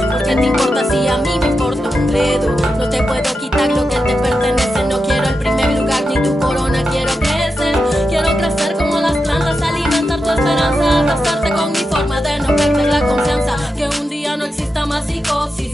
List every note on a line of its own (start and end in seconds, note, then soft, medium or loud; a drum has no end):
0.00 0.20 G3 medium
0.00 0.20 A3 medium
0.00 0.18 A4 medium
0.10 0.27 B4 medium
0.10 calabash click soft
0.19 0.38 G3 medium
0.19 0.36 C5 medium
0.29 0.45 C4 medium
0.36 0.72 G3 medium
0.36 0.74 B3 loud
0.36 0.53 D4 medium
0.36 calabash thump medium
0.46 0.62 E4 medium
0.54 0.70 F4 medium
0.54 calabash click medium
0.64 0.79 G4 medium
0.72 0.90 A3 loud
0.72 0.88 A4 medium
0.72 calabash click soft
0.81 0.97 G4 medium
0.89 1.25 D3 medium
0.89 1.22 G3 loud
0.89 calabash thump medium
1.08 1.60 A4 medium
1.24 1.58 F3 medium
1.24 1.77 E4 medium
1.24 calabash click soft
1.42 1.77 D4 medium
1.42 1.95 D5 medium
1.42 calabash thump medium
1.42 calabash click medium
1.60 2.12 G4 medium
1.78 2.10 F3 medium
1.85 calabash click soft
1.95 2.30 D3 medium
1.95 2.47 D4 medium
1.95 calabash thump medium
2.13 2.45 G3 medium
2.20 calabash click medium
2.30 2.82 F4 medium
2.46 2.82 D3 medium
2.46 2.68 F3 medium
2.46 calabash thump medium
2.64 3.18 A3 medium
2.64 calabash click medium
2.81 3.17 A4 medium
2.81 calabash click soft
2.99 3.35 G3 medium
2.99 calabash thump medium
2.99 calabash click soft
3.08 calabash click medium
3.17 3.70 D5 medium
3.17 calabash click soft
3.26 calabash click soft
3.35 3.88 A4 medium
3.35 calabash click soft
3.44 calabash click soft
3.53 3.91 D4 loud
3.53 3.88 G4 medium
3.53 4.05 G5 medium
3.53 calabash thump medium
3.53 calabash click medium
3.70 4.23 C6 medium
3.70 calabash click soft
3.89 4.60 B3 medium
3.96 calabash click medium
4.05 4.41 G3 medium
4.05 4.58 G4 medium
4.05 calabash thump medium
4.14 calabash click soft
4.32 calabash click medium
4.41 4.93 B4 medium
4.41 calabash click soft
4.58 4.93 G3 medium
4.58 4.78 A3 medium
4.58 calabash thump medium
4.75 5.29 G3 medium
4.75 calabash click medium
4.93 calabash click soft
5.10 5.46 D3 medium
5.10 calabash thump medium
5.19 calabash click medium
5.28 5.81 A4 medium
5.45 5.99 A3 medium
5.45 5.98 E4 medium
5.45 calabash click soft
5.62 5.98 D4 medium
5.62 6.16 D5 medium
5.62 calabash thump medium
5.62 calabash click medium
5.80 6.33 G4 medium
5.98 6.51 G3 medium
6.06 calabash click soft
6.15 6.51 D3 medium
6.15 6.69 D4 medium
6.15 calabash thump medium
6.42 calabash click soft
6.50 6.68 F3 medium
6.50 7.04 F4 medium
6.68 7.04 D3 medium
6.68 7.18 F3 medium
6.68 calabash thump medium
6.86 calabash click medium
7.04 7.39 A4 medium
7.04 calabash click soft
7.21 7.57 G3 medium
7.21 calabash thump medium
7.30 calabash click medium
7.39 7.91 D5 medium
7.57 7.74 D4 medium
7.57 8.09 A4 medium
7.57 calabash click soft
7.74 7.94 B3 loud
7.74 8.09 G4 medium
7.74 8.27 G5 medium
7.74 calabash thump medium
7.74 calabash click medium
7.92 8.09 G3 medium
7.92 8.45 C5 medium
8.11 8.81 G3 medium
8.19 calabash click soft
8.27 8.62 G3 medium
8.27 8.80 G4 medium
8.27 calabash thump medium
8.63 9.15 B4 medium
8.80 9.15 G3 medium
8.80 9.32 D4 loud
8.80 calabash thump medium
9.15 9.50 D5 medium
9.15 calabash click soft
9.32 9.67 D3 medium
9.32 calabash thump medium
9.41 calabash click medium
9.51 10.03 A4 medium
9.67 10.20 E4 medium
9.67 calabash click soft
9.85 10.20 D4 medium
9.85 calabash thump medium
9.85 calabash click medium
10.03 10.55 G4 medium
10.22 10.37 A3 medium
10.29 calabash click soft
10.37 10.73 D3 medium
10.37 10.77 C4 loud
10.37 10.91 D4 medium
10.37 calabash thump medium
10.64 calabash click soft
10.73 11.11 D4 loud
10.73 11.25 F4 medium
10.90 11.26 D3 medium
10.90 calabash thump medium
11.08 11.20 C4 medium
11.08 calabash click medium
11.19 11.26 B3 medium
11.25 11.46 A3 medium
11.25 11.61 A4 medium
11.25 calabash click soft
11.43 11.78 G3 medium
11.43 11.97 G3 medium
11.43 calabash thump medium
11.51 calabash click medium
11.60 12.13 D5 medium
11.60 calabash click soft
11.78 12.31 A4 medium
11.95 12.31 G4 medium
11.95 12.48 G5 medium
11.95 calabash thump medium
11.95 calabash click medium
12.13 12.66 C5 medium
12.40 calabash click soft
12.48 12.84 G3 medium
12.48 13.02 D4 loud
12.48 13.01 G4 medium
12.48 calabash thump medium
12.75 calabash click soft
12.84 13.37 B4 medium
13.01 13.37 G3 medium
13.01 13.54 B3 medium
13.01 calabash thump medium
13.01 calabash click soft
13.10 calabash click soft
13.18 calabash click medium
13.36 13.66 D5 medium
13.36 calabash click soft
13.54 13.66 D3 medium